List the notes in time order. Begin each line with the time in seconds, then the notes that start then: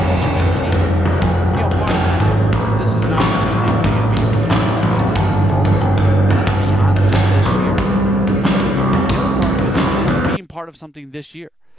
Already playing: F1
0.23 F1
0.40 floor tom
0.55 F1
0.72 floor tom
1.05 mid tom
1.22 F1, kick, floor tom
1.53 F1
1.71 floor tom
1.87 F1, kick, snare
2.20 G#1, floor tom
2.53 A1, kick, floor tom
3.02 floor tom
3.17 A1, snare
3.35 floor tom
3.50 A1
3.68 mid tom
3.84 A1, kick, floor tom
4.17 kick, mid tom
4.33 floor tom
4.50 A1, snare, mid tom
4.83 A1, floor tom
4.99 mid tom
5.16 G1, kick, floor tom
5.49 G1
5.65 floor tom
5.81 G1
5.98 floor tom
6.31 mid tom
6.47 G1, kick, floor tom
6.80 G1
6.96 floor tom
7.12 G1, kick, snare
7.45 B1, floor tom
7.78 C2, kick, floor tom
8.27 floor tom
8.44 C2, snare
8.60 floor tom
8.77 C2
8.93 mid tom
9.10 C2, kick, floor tom
9.42 kick, mid tom
9.59 floor tom
9.74 C2, snare, mid tom
10.08 E2, floor tom
10.25 mid tom